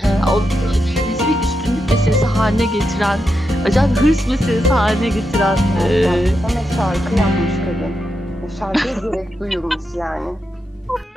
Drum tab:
CC |--------|--------|--------|-------x|
HH |xxxxxxxx|xxxxxxxx|xxxxxxxx|xxxxxxx-|
SD |--r--r--|r---r-r-|--r--r--|r---r-r-|
BD |o---o--o|o---o--o|o---o--o|o--oo--o|

CC |--------|--------|
HH |--------|--------|
SD |--------|--------|
BD |--------|--------|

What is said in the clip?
Onu neredeyse bir üstünlük meselesi haline getiren, acayip hırs meselesi haline getiren. Ya, e... sana şarkı yapmış kadın. Şarkıya gerek duyulmuş yani.